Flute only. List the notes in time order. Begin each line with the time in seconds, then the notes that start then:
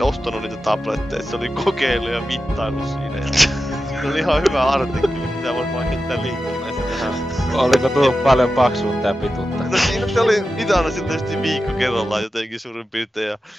0.04 F5
0.35 C#5
1.27 F5
1.57 D#5
1.88 C#5
2.20 C5
2.50 C#5
2.81 F5
3.11 C#5
3.72 F5
4.03 C#5
4.94 B4
5.24 E5
6.76 D5
7.08 E5
7.38 G#5
7.67 F#5
8.00 E5
8.30 D5
8.60 E5
9.20 F#5
9.51 E5
9.82 D5
10.13 B4
10.44 G5
11.05 E5
11.67 D5
11.97 C5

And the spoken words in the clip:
ostanut niitä tabletteja, se oli kokeillut ja mittailu siinä, ja siinä oli ihan hyvä artikkeli, pitää varmaan hentää linkki näistä tähän. Oliko tullut paljon paksuutta ja pituutta? No siinä se oli mitannut sillä viikko kerrallaan jotenkin suurin piirtein, ja